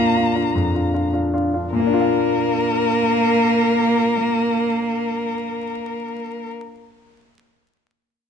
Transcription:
Already playing: grand piano A#2 D4 F4 F5, cello A#3, violin A#5
0.16 grand piano D4 F4 F5
0.35 grand piano D4 F4 F5
0.55 grand piano F2
0.74 grand piano D4 F4 F5
0.94 grand piano D4 F4 F5
1.13 grand piano D4 F4 F5
1.33 grand piano D4 F4 F5
1.54 grand piano D4 F4 F5
1.72 grand piano A#2, cello A#3, violin A#4
1.80 grand piano A#3
1.87 grand piano D4
1.94 grand piano F4
2.01 grand piano F5

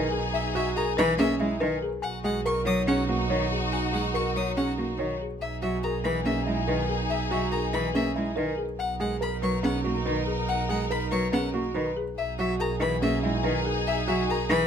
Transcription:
Already playing: double bass B1, string section D#4 G#4, grand piano A#4, marimba B4
0.12 marimba G#4
0.34 marimba E5, violin E5
0.55 grand piano F#4, violin E5
0.76 grand piano G#4, marimba A#4, violin A#5
0.97 cello E3, marimba B4, violin B5
1.18 cello A#3, grand piano C#4, marimba G#4, violin E5
1.39 cello G#3, grand piano E4
1.60 cello D#3, grand piano A#4, marimba B4
1.82 marimba G#4
2.02 double bass B1, string section D#4 F#4, violin F#5, marimba G#5
2.24 cello G#3, grand piano G#4, violin F#5
2.46 marimba A#4, grand piano A#4, violin C#6
2.65 cello F#3, marimba C#5, violin D#6
2.87 cello C#4, grand piano C#4, marimba G#4, violin F#5
3.08 cello A#3, grand piano F#4
3.29 cello D#3, grand piano C#5, marimba C#5
3.52 marimba G#4
3.72 violin F#5, marimba G#5
3.93 cello G#3, grand piano G#4, violin F#5
4.14 grand piano A#4, marimba A#4, violin C#6
4.35 cello F#3, marimba C#5, violin D#6
4.57 grand piano C#4, cello C#4, marimba G#4, violin F#5
4.77 cello A#3, grand piano F#4
4.98 cello D#3, grand piano C#5, marimba C#5
5.22 marimba G#4
5.41 double bass B1, string section D#4 G#4, violin E5, marimba E5
5.62 cello F#3, grand piano F#4, violin E5
5.83 grand piano G#4, marimba A#4, violin A#5
6.04 cello E3, marimba B4, violin B5
6.24 cello A#3, grand piano C#4, marimba G#4, violin E5
6.46 cello G#3, grand piano E4
6.68 cello D#3, grand piano A#4, marimba B4
6.89 marimba G#4
7.10 marimba E5, violin E5
7.31 cello F#3, grand piano F#4, violin E5
7.52 grand piano G#4, marimba A#4, violin A#5
7.73 cello E3, marimba B4, violin B5
7.94 cello A#3, grand piano C#4, marimba G#4, violin E5
8.15 cello G#3, grand piano E4
8.36 cello D#3, grand piano A#4, marimba B4
8.58 marimba G#4
8.78 double bass B1, string section D#4 A#4, marimba F#5, violin F#5
9.00 cello G#3, grand piano G#4, violin F#5
9.21 grand piano A#4, marimba A#4, violin B5
9.42 cello F#3, marimba B4, violin C#6
9.63 cello B3, grand piano C#4, marimba G#4, violin F#5
9.84 cello A#3, grand piano F#4
10.05 cello D#3, grand piano B4, marimba B4
10.27 marimba G#4
10.48 violin F#5, marimba F#5
10.69 cello G#3, grand piano G#4, violin F#5
10.90 grand piano A#4, marimba A#4, violin B5
11.11 cello F#3, marimba B4, violin C#6
11.33 cello B3, grand piano C#4, marimba G#4, violin F#5
11.53 cello A#3, grand piano F#4
11.74 cello D#3, grand piano B4, marimba B4
11.97 marimba G#4
12.17 double bass B1, string section D#4 G#4, violin E5, marimba E5
12.38 cello F#3, grand piano F#4, violin E5
12.60 grand piano G#4, marimba A#4, violin A#5
12.80 cello E3, marimba B4, violin B5
13.02 cello A#3, grand piano C#4, marimba G#4, violin E5
13.23 cello G#3, grand piano E4
13.43 cello D#3, grand piano A#4, marimba B4
13.65 marimba G#4
13.87 violin E5, marimba E5
14.08 cello F#3, grand piano F#4, violin E5
14.29 grand piano G#4, marimba A#4, violin A#5
14.50 cello E3, marimba B4, violin B5

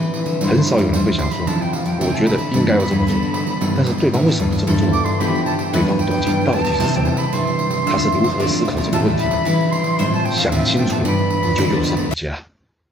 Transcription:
Already playing: nylon-string guitar E3 C4 E4 B4
0.02 pandeiro
0.14 nylon-string guitar C4 E4 B4, pandeiro
0.26 nylon-string guitar D3, pandeiro
0.41 nylon-string guitar G2 G3 D4 E4 C5, pandeiro
0.55 nylon-string guitar D4 E4 C5, pandeiro
0.66 pandeiro
0.78 nylon-string guitar G2, pandeiro
0.93 nylon-string guitar G3 D4 E4 C5, pandeiro
1.08 pandeiro
1.19 flute C6, pandeiro
1.31 flute B5, pandeiro
1.47 nylon-string guitar F2 F3 C4 E4 A4, flute A5, pandeiro
1.61 flute G5, pandeiro
1.73 flute F5, pandeiro
1.85 nylon-string guitar F2, flute G5, pandeiro
2.01 nylon-string guitar C3 C4 E4 A4, pandeiro
2.15 flute A5, pandeiro
2.26 nylon-string guitar C4 E4 A4, flute B5, pandeiro
2.38 nylon-string guitar D3, pandeiro
2.54 nylon-string guitar G2 G3 B3 D4 A4, pandeiro
2.68 nylon-string guitar B3 D4 A4, pandeiro
2.80 pandeiro
2.91 nylon-string guitar G2, pandeiro
3.07 nylon-string guitar D3 B3 D4 A4, pandeiro
3.22 pandeiro
3.34 pandeiro
3.47 pandeiro
3.61 nylon-string guitar G2 G3 B3 D4 A4, pandeiro
3.76 pandeiro
3.86 nylon-string guitar B2, pandeiro
3.98 pandeiro
4.13 nylon-string guitar A2 D3 B3 D4 A4, pandeiro
4.28 pandeiro
4.39 nylon-string guitar G2 B3 D4 A4, pandeiro
4.52 pandeiro
4.67 nylon-string guitar G2 F3 B3 E4, mandolin A4, pandeiro
4.81 nylon-string guitar F3 B3 E4, pandeiro
4.92 flute D6, pandeiro
5.04 flute C6, pandeiro
5.19 nylon-string guitar D3 F3 B3 E4, mandolin G4, flute B5, pandeiro
5.35 pandeiro
5.45 flute A5, pandeiro
5.57 flute G5, pandeiro
5.73 nylon-string guitar G2 E3 B3 D4, mandolin B4, flute E5, pandeiro
5.88 pandeiro
5.99 flute G5, pandeiro
6.11 pandeiro
6.26 nylon-string guitar G2 E3 B3 D4, pandeiro
6.41 pandeiro
6.52 nylon-string guitar E3 B3 D4, flute A5, pandeiro
6.64 nylon-string guitar B2, pandeiro
6.74 mandolin D5
6.80 nylon-string guitar C3 G3 B3 E4, mandolin C5, pandeiro
6.94 nylon-string guitar G3 E4, flute G5, pandeiro
7.05 flute A5, pandeiro
7.17 flute B5, pandeiro
7.33 nylon-string guitar G2 C3 G3 E4, flute C6, pandeiro
7.47 pandeiro
7.59 pandeiro
7.71 pandeiro
7.85 nylon-string guitar D3 A3 C4 F4, mandolin E5, pandeiro
8.00 pandeiro
8.12 pandeiro
8.24 pandeiro
8.40 nylon-string guitar A2 D3 A3 C4 F4, mandolin D5, pandeiro
8.54 pandeiro
8.65 nylon-string guitar A3 C4 F4, pandeiro
8.77 nylon-string guitar B2 G3 C#4 E4, pandeiro
8.93 nylon-string guitar A2, mandolin E5, flute A5, pandeiro
9.08 nylon-string guitar G3 C#4 E4, pandeiro
9.19 flute B5, pandeiro
9.31 pandeiro
9.45 nylon-string guitar E3 G3 C#4 E4, pandeiro
9.61 pandeiro
9.71 flute C6, pandeiro
9.84 pandeiro
9.99 nylon-string guitar A2 F3 C4 D4, mandolin C5, pandeiro
10.13 flute A5, pandeiro
10.25 flute G5, pandeiro
10.37 flute F5, pandeiro
10.52 nylon-string guitar A2 F3 C4 D4, flute E5, pandeiro
10.66 flute F5, pandeiro
10.77 nylon-string guitar F3 C4 D4, flute G5, pandeiro
10.90 nylon-string guitar A2 F3 B3 D4, flute A5, pandeiro
11.05 nylon-string guitar G2, mandolin D5, flute B5, pandeiro
11.19 pandeiro
11.30 pandeiro
11.43 nylon-string guitar F3 B3 D4, pandeiro
11.58 nylon-string guitar D3, mandolin D5, pandeiro
11.72 nylon-string guitar F3 B3 D4, pandeiro
11.84 pandeiro
11.97 nylon-string guitar F3 B3 D4, pandeiro

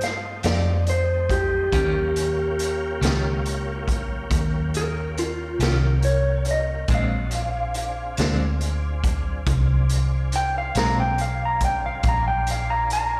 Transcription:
Already playing: fingered electric bass G2, tonewheel organ A3 C4 D#4 G4
0.01 clean electric guitar F5, snare, closed hi-hat
0.43 fingered electric bass F2, clean electric guitar F3 A3 D#4 G4 D5, snare, closed hi-hat
0.87 clean electric guitar C5, closed hi-hat
1.30 clean electric guitar G4, kick, closed hi-hat
1.72 fingered electric bass D#2, clean electric guitar D#3 C#4 F4 G4, tonewheel organ A#3 C#4 F4 G4, kick, closed hi-hat
2.16 closed hi-hat
2.59 closed hi-hat
3.01 fingered electric bass C#2, clean electric guitar D#3 C#4 F4 G4, snare, closed hi-hat
3.46 closed hi-hat
3.88 kick, closed hi-hat
4.30 fingered electric bass D#2, kick, closed hi-hat
4.74 clean electric guitar A#4, closed hi-hat
5.18 clean electric guitar F4, closed hi-hat
5.59 fingered electric bass C2, clean electric guitar D#3 C#4 F4 G4 A#4, snare, closed hi-hat
6.03 clean electric guitar C#5, closed hi-hat
6.45 closed hi-hat
6.51 clean electric guitar D#5
6.88 fingered electric bass A#1, clean electric guitar A#2 G#3 C4 D4, kick, closed hi-hat
6.92 tonewheel organ C#4 D#4 F#4 A4, clean electric guitar F5
7.31 tonewheel organ C4 D4 F4 G#4, closed hi-hat
7.74 closed hi-hat
8.17 fingered electric bass D2, clean electric guitar A#2 G#3 C4 D4, snare, closed hi-hat
8.61 closed hi-hat
9.04 kick, closed hi-hat
9.46 fingered electric bass C2, kick, closed hi-hat
9.89 closed hi-hat
10.32 clean electric guitar G5, closed hi-hat
10.58 clean electric guitar F5
10.75 fingered electric bass B1, clean electric guitar A#2 G#3 C4 D4 A#5, snare, closed hi-hat
11.00 clean electric guitar G5
11.18 clean electric guitar F5, closed hi-hat
11.45 clean electric guitar A#5
11.61 kick, closed hi-hat
11.65 clean electric guitar G5
11.86 clean electric guitar F5
12.03 fingered electric bass A#1, tonewheel organ D4 F4 G#4 C5, kick, closed hi-hat
12.09 clean electric guitar A#5
12.28 clean electric guitar G5
12.47 closed hi-hat
12.51 clean electric guitar F5
12.70 clean electric guitar A#5
12.90 clean electric guitar A#5, closed hi-hat

